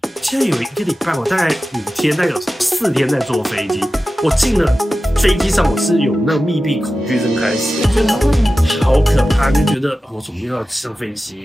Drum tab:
CC |----------------|----------------|----------------|----------------|
RD |x-x-x-x-xxx---x-|x-x-x-x-xxx-x-x-|x-x-x-x-xxx---x-|----------------|
HH |------------o---|----------------|------------o---|----------------|
SH |xx-xxx-xxx-xxx-x|xx-xxx-xxx-xxx-x|xx-xxx-xxx-xxx-x|----------------|
CL |----------------|----------------|----------------|----------------|
SD |-o-oo-----o-oo-o|-o--oo----o-o---|-o-oo-----o-oo-o|----------------|
BD |o---o---o---o---|o---o---o---o---|o---o---o---o---|----------------|

CC |x---------------|
RD |x-x-x-x-xxx---x-|
HH |--o---o---o-o-o-|
SH |xx-xxx-xxx-xxx-x|
CL |x-x--x-x--x-x--x|
SD |-o-oo-----o-oo-o|
BD |o---o---o---o---|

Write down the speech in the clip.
现在有一个礼拜，我大概五天，大概有四天在坐飞机。我进了飞机上，我是有那个密闭恐惧症开始，觉得好可怕，就觉得我怎么又要上飞机？